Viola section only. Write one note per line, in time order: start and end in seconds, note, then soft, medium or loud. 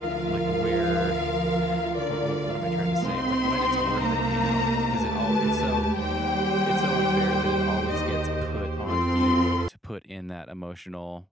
0.00 3.00 F4 medium
0.00 3.00 A#4 medium
3.05 4.95 D#4 medium
3.05 4.95 C5 medium
5.00 8.83 G4 medium
5.00 5.93 B4 medium
5.98 8.83 C5 medium
8.87 9.68 F4 medium
8.87 9.68 A4 medium